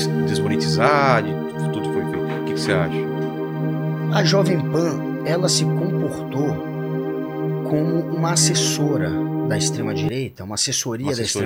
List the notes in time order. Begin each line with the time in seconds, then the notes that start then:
Already playing: D#3 A#3 G4 A#4
1.26 C4
8.91 D4
9.35 F4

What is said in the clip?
desmonetizar? De, tudo foi feito. O que, que você acha? A Jovem Pan, ela se comportou como uma assessora da extrema-direita, uma assessoria, Uma da assessoria.